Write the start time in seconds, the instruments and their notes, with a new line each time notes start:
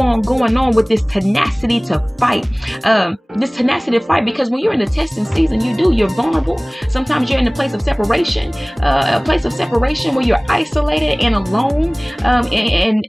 0.00 grand piano F3 A3 C4 D4 A4
0.13 cabasa, shaker
0.24 fingered electric bass A1, open hi-hat
0.37 grand piano F3 A3 C4 D4 A4, closed hi-hat, cabasa, shaker
0.48 fingered electric bass D2, kick, snare, closed hi-hat, cabasa
0.62 cabasa
0.72 fingered electric bass A1, grand piano F3 A3 C4 D4 A4, open hi-hat
0.79 closed hi-hat
0.86 closed hi-hat, cabasa, shaker
0.97 fingered electric bass C2, grand piano D#3 A#3 C4 D4 G4, kick, closed hi-hat, cabasa, shaker
1.10 closed hi-hat, cabasa, shaker
1.21 fingered electric bass C3, open hi-hat
1.34 grand piano D#3 A#3 C4 D4 G4, closed hi-hat, cabasa, shaker
1.45 fingered electric bass C2, kick, snare, cabasa
1.59 cabasa, shaker
1.69 fingered electric bass C3, grand piano D#3 A#3 C4 D4 F4, open hi-hat
1.83 closed hi-hat, cabasa, shaker
1.94 fingered electric bass C2, grand piano D#3 A#3 C4 D4 G4, kick, closed hi-hat, cabasa
2.08 cabasa, shaker
2.19 fingered electric bass C3, open hi-hat
2.32 grand piano D#3 A#3 C4 D4 G4, muted fingered electric bass stroke, closed hi-hat, cabasa, shaker
2.43 fingered electric bass C2, kick, snare, closed hi-hat, cabasa
2.57 cabasa, shaker
2.67 fingered electric bass C3, grand piano D#3 A#3 C4 D4 G4, open hi-hat
2.74 closed hi-hat
2.81 closed hi-hat, cabasa, shaker
2.91 grand piano F3 A#3 C4 D4 A4
3.29 grand piano F3 A#3 C4 D4 A4
3.65 grand piano F3 A#3 C4 D4 G4
3.89 grand piano F3 A3 C4 D4 A4
4.27 grand piano F3 A3 C4 D4 A4
4.62 grand piano F3 A3 C4 D4 A4
4.86 fingered electric bass C2, grand piano D#3 A#3 C4 D4 G4, string section D#3 C5 A#5, kick, closed hi-hat, crash, cabasa, shaker
5.01 closed hi-hat, cabasa, shaker
5.11 fingered electric bass C3, open hi-hat, cabasa, shaker
5.25 grand piano D#3 A#3 C4 D4 G4, closed hi-hat, cabasa, shaker
5.35 fingered electric bass C2, kick, snare, closed hi-hat, cabasa, shaker
5.50 closed hi-hat, shaker
5.60 fingered electric bass C3, grand piano D#3 A#3 C4 D4 F4, open hi-hat, cabasa, shaker
5.73 closed hi-hat, cabasa, shaker
5.84 fingered electric bass C2, grand piano D#3 A#3 C4 D4 G4, kick, closed hi-hat, cabasa, shaker
5.98 closed hi-hat, cabasa, shaker
6.09 fingered electric bass C3, open hi-hat, cabasa, shaker
6.22 grand piano D#3 A#3 C4 D4 G4, muted fingered electric bass stroke, closed hi-hat, cabasa, shaker
6.33 fingered electric bass C2, kick, snare, closed hi-hat, cabasa, shaker
6.47 closed hi-hat, shaker
6.57 fingered electric bass C3, grand piano D#3 A#3 C4 D4 G4, open hi-hat, cabasa, shaker
6.71 closed hi-hat, cabasa, shaker
6.82 fingered electric bass A#1, grand piano F3 A#3 C4 D4 A4, string section A#3 D4 A5, kick, closed hi-hat, cabasa, shaker
6.96 closed hi-hat, cabasa, shaker
7.06 fingered electric bass A#2, open hi-hat, cabasa, shaker
7.19 grand piano F3 A#3 C4 D4 A4, closed hi-hat, cabasa, shaker
7.31 fingered electric bass A#1, kick, snare, closed hi-hat, cabasa, shaker
7.45 closed hi-hat, shaker
7.55 fingered electric bass A#2, grand piano F3 A#3 C4 D4 G4, open hi-hat, cabasa, shaker
7.69 closed hi-hat, cabasa, shaker
7.79 fingered electric bass D2, grand piano F3 A3 C4 D4 A4, string section C5 F5, kick, closed hi-hat, cabasa, shaker
7.93 closed hi-hat, cabasa, shaker
8.04 fingered electric bass A1, open hi-hat, cabasa, shaker
8.17 grand piano F3 A3 C4 D4 A4, muted fingered electric bass stroke, closed hi-hat, cabasa, shaker
8.28 fingered electric bass D2, kick, snare, closed hi-hat, cabasa, shaker
8.42 closed hi-hat, shaker
8.52 fingered electric bass A1, grand piano F3 A3 C4 D4 A4, open hi-hat, cabasa, shaker
8.66 closed hi-hat, cabasa, shaker
8.77 fingered electric bass C2, grand piano D#3 A#3 C4 D4 G4, string section D#3 A#5, kick, closed hi-hat, cabasa, shaker
8.91 closed hi-hat, cabasa, shaker
9.01 fingered electric bass C3, open hi-hat, cabasa, shaker
9.15 grand piano D#3 A#3 C4 D4 G4, closed hi-hat, cabasa, shaker
9.26 fingered electric bass C2, kick, snare, closed hi-hat, cabasa, shaker
9.40 closed hi-hat, shaker
9.50 fingered electric bass C3, grand piano D#3 A#3 C4 D4 F4, open hi-hat, cabasa, shaker
9.64 closed hi-hat, cabasa, shaker
9.75 fingered electric bass C2, grand piano D#3 A#3 C4 D4 G4, kick, closed hi-hat, cabasa, shaker
9.88 closed hi-hat, cabasa, shaker
9.99 fingered electric bass C3, open hi-hat, cabasa, shaker
10.12 grand piano D#3 A#3 C4 D4 G4, muted fingered electric bass stroke, closed hi-hat, cabasa, shaker
10.23 fingered electric bass C2, kick, snare, closed hi-hat, cabasa, shaker
10.37 closed hi-hat, shaker
10.48 fingered electric bass C3, grand piano D#3 A#3 C4 D4 G4, open hi-hat, cabasa, shaker
10.61 closed hi-hat, cabasa, shaker
10.72 fingered electric bass A#1, grand piano F3 A#3 C4 D4 A4, string section A#3 D4 A5, kick, closed hi-hat, cabasa, shaker
10.86 closed hi-hat, cabasa, shaker
10.97 fingered electric bass A#2, kick, open hi-hat, cabasa, shaker
11.10 grand piano F3 A#3 C4 D4 A4, closed hi-hat, cabasa, shaker
11.21 fingered electric bass A#1, kick, snare, closed hi-hat, cabasa, shaker
11.35 closed hi-hat, shaker
11.45 fingered electric bass A#2, grand piano F3 A#3 C4 D4 G4, open hi-hat, cabasa, shaker
11.59 closed hi-hat, cabasa, shaker
11.69 fingered electric bass D2, grand piano F3 A3 C4 D4 A4, string section C5 F5, kick, closed hi-hat, cabasa, shaker
11.84 closed hi-hat, cabasa, shaker
11.94 fingered electric bass A1, open hi-hat, cabasa, shaker
12.08 closed hi-hat, cabasa, shaker
12.18 fingered electric bass D2, grand piano F3 A3 C4 D4 A4, kick, snare, closed hi-hat, cabasa, shaker
12.32 closed hi-hat, shaker
12.43 fingered electric bass A1, grand piano F3 A3 C4 D4 C5, open hi-hat, cabasa, shaker
12.57 closed hi-hat, cabasa, shaker
12.67 fingered electric bass C2, grand piano D#3 A#3 C4 D4 G4, string section D#3 C5 A#5, kick, closed hi-hat, cabasa, shaker
12.81 closed hi-hat, cabasa, shaker